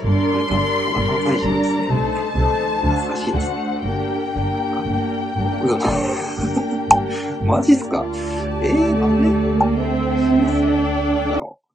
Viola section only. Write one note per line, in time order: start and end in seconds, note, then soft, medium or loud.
0.05 0.50 G3 soft
0.05 0.50 D4 soft
0.51 0.96 G3 soft
0.51 0.96 D4 soft
0.97 1.42 G3 soft
0.97 1.42 D4 soft
1.43 1.89 G3 soft
1.43 1.89 D4 soft
1.90 2.35 A3 soft
1.90 2.35 D#4 soft
2.36 2.83 A3 soft
2.36 2.84 D#4 soft
2.85 3.33 A3 soft
2.85 3.33 D4 soft
3.34 3.83 A3 soft
3.34 3.83 D4 soft
3.85 4.34 A#3 soft
3.85 4.34 D4 soft
4.35 4.85 A#3 soft
4.35 4.85 D4 soft
4.87 5.36 A#3 soft
4.87 5.36 D4 soft
5.37 5.87 A#3 soft
5.37 5.87 D4 soft
5.88 6.38 A#3 soft
5.88 6.38 D4 soft
6.39 6.89 A#3 soft
6.39 6.89 D4 soft
6.90 7.41 A#3 soft
6.90 7.41 D4 soft
7.42 7.92 A#3 soft
7.42 7.91 D4 soft
7.91 8.36 F4 soft
7.91 9.76 D5 soft
8.39 9.80 G4 soft
9.79 11.40 A4 soft
9.79 10.70 E5 soft
10.69 11.14 D5 soft
11.15 11.40 D5 soft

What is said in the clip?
あれかな？裸の大将ですね。ねあの、懐かしいですね。あの、木魚の、マジっすか？ええー、なんで？不思議ですね。なんだろう。